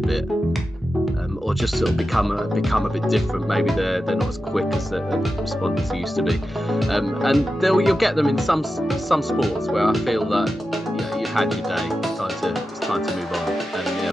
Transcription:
0.03 fingered electric bass E1, synth pluck G#3 E4 F#4, kick
0.29 synth pluck G#3 E4 G#4
0.43 fingered electric bass E2
0.56 finger snap, kick
0.82 fingered electric bass E1
0.94 synth pluck G#3 E4 F#4
1.08 fingered electric bass G#1, kick
1.21 fingered electric bass E1
1.47 fingered electric bass F#1
1.60 kick, snare
1.73 fingered electric bass E1, synth pluck G#3 E4 F#4, snare
1.86 fingered electric bass E2, snare
1.99 snare
2.12 analog synth pad A2 E3 B3 G#4 C#5, kick, snare
2.25 muted clean electric guitar stroke
2.38 clean electric guitar G#3
2.51 synth pluck A3 C#4 G#4, clean electric guitar B3
2.64 kick, snare
2.77 clean electric guitar C#4
2.90 muted clean electric guitar stroke
3.03 synth pluck A3 C#4 F#4, clean electric guitar C#4
3.16 kick, snare
3.29 clean electric guitar B3
3.43 muted clean electric guitar stroke
3.55 synth pluck A3 C#4 G#4, clean electric guitar C#4
3.69 clean electric guitar E4, kick, snare
3.82 muted clean electric guitar stroke
4.08 synth pluck A3 C#4 G#4, clean electric guitar C#4
4.21 analog synth pad G2 D3 A3 G4 D5, clean electric guitar B3, kick, snare
4.47 clean electric guitar A3
4.60 synth pluck A3 D4 G4, muted clean electric guitar stroke
4.73 clean electric guitar C#4, kick, snare
4.86 muted clean electric guitar stroke
5.12 synth pluck A3 D4 E4, clean electric guitar B3
5.25 muted clean electric guitar stroke, kick, snare
5.38 clean electric guitar A3
5.51 clean electric guitar C#4
5.64 synth pluck A3 D4 G4
5.77 muted clean electric guitar stroke, kick, snare
5.90 clean electric guitar B3
6.03 clean electric guitar A3
6.16 synth pluck A3 D4 G4
6.29 analog synth pad A2 E3 B3 G#4 C#5, kick, snare
6.43 muted clean electric guitar stroke
6.56 clean electric guitar G#3
6.68 synth pluck A3 C#4 G#4, clean electric guitar B3
6.82 kick, snare
6.95 clean electric guitar C#4
7.08 muted clean electric guitar stroke
7.21 synth pluck A3 C#4 G#4, clean electric guitar C#4
7.34 kick, snare
7.47 clean electric guitar B3
7.60 muted clean electric guitar stroke
7.73 synth pluck A3 C#4 G#4, clean electric guitar C#4
7.86 clean electric guitar E4, kick, snare
7.99 muted clean electric guitar stroke
8.25 synth pluck A3 C#4 G#4, clean electric guitar C#4
8.38 analog synth pad E2 E3 A3 F#4 D5, clean electric guitar B3, kick, snare
8.64 clean electric guitar A3
8.77 synth pluck A3 D4 E4, muted clean electric guitar stroke
8.90 clean electric guitar C#4, kick, snare
9.03 muted clean electric guitar stroke
9.29 synth pluck A3 D4 E4, clean electric guitar B3
9.42 muted clean electric guitar stroke, kick, snare
9.56 clean electric guitar A3
9.69 clean electric guitar C#4
9.81 synth pluck A3 D4 E4
9.95 muted clean electric guitar stroke, kick, snare
10.08 clean electric guitar B3
10.21 clean electric guitar A3
10.33 synth pluck A3 D4 E4
10.47 analog synth pad A2 B3 C#5 G#5, kick, snare, closed hi-hat, riser
10.60 muted clean electric guitar stroke, closed hi-hat
10.73 clean electric guitar G#3, snare
10.86 synth pluck A3 C#4 G#4, clean electric guitar B3, closed hi-hat
10.99 kick, snare, closed hi-hat, tambourine
11.12 clean electric guitar C#4, closed hi-hat
11.25 muted clean electric guitar stroke, snare
11.38 synth pluck A3 C#4 G#4, clean electric guitar C#4, closed hi-hat
11.51 kick, snare, closed hi-hat
11.64 clean electric guitar B3, closed hi-hat
11.77 muted clean electric guitar stroke, snare
11.90 synth pluck A3 C#4 A4, clean electric guitar C#4, closed hi-hat
12.03 clean electric guitar E4, kick, snare, closed hi-hat, tambourine
12.17 muted clean electric guitar stroke, closed hi-hat
12.29 snare
12.42 synth pluck A3 C#4 G#4, clean electric guitar C#4, closed hi-hat
12.56 analog synth pad G2 D3 A3 G4 D5, clean electric guitar B3, kick, snare, closed hi-hat
12.69 closed hi-hat
12.82 clean electric guitar A3, snare
12.95 synth pluck A3 D4 G4, muted clean electric guitar stroke, closed hi-hat
13.08 clean electric guitar C#4, kick, snare, closed hi-hat, tambourine
13.21 muted clean electric guitar stroke, closed hi-hat
13.34 snare
13.47 synth pluck A3 D4 G4, clean electric guitar B3, closed hi-hat
13.60 muted clean electric guitar stroke, kick, snare, closed hi-hat
13.73 clean electric guitar A3, closed hi-hat
13.86 clean electric guitar C#4, snare
13.99 synth pluck A3 D4 G4, closed hi-hat

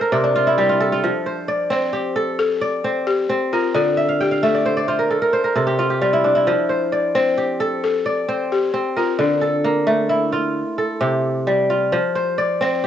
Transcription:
Already playing: kora F4 C5 D5
0.01 kora A#4
0.12 kora C3 D5
0.24 kora D4
0.36 kora F4
0.47 kora E4
0.58 kora G3 G4
0.69 kora F4
0.80 kora A4
0.92 kora F4
1.04 kora F3
1.26 kora C5
1.48 kora D5
1.70 kora C4, balafon C5
1.93 kora G4
2.16 kora A4
2.39 balafon A4
2.61 kora D5
2.84 kora C4 C5
3.07 balafon G4
3.29 kora C4
3.53 balafon F4, kora A#4
3.74 kora D3, balafon F4
3.97 kora E5
4.09 kora F5
4.21 balafon G4, kora G5
4.31 kora F5
4.43 kora A3 E5, balafon A4
4.54 kora D5
4.66 kora C5
4.77 kora D5
4.88 kora F4 C5
4.99 kora A#4
5.10 kora A4
5.22 kora A#4
5.33 kora C5
5.44 kora A#4
5.56 kora C3 A4
5.67 kora G4
5.79 kora F4
5.90 kora G4
6.01 kora G3 F4
6.13 kora E4
6.24 kora D4
6.35 kora E4
6.47 kora F3
6.69 kora C5
6.92 kora D5
7.15 kora C4, balafon C5
7.38 kora G4
7.60 kora A4
7.84 balafon A4
8.06 kora D5
8.28 kora C4 C5
8.52 balafon G4
8.74 kora C4
8.96 balafon F4, kora A#4
9.19 kora D3, balafon D4
9.41 kora A4
9.64 kora A#3
9.87 kora A3
10.09 kora E4
10.32 kora F4
10.78 kora A4
11.01 kora C3 G4
11.47 kora G3
11.70 kora F4
11.92 kora F3
12.15 kora C5
12.38 kora D5
12.61 kora C4, balafon C5
12.84 kora G4

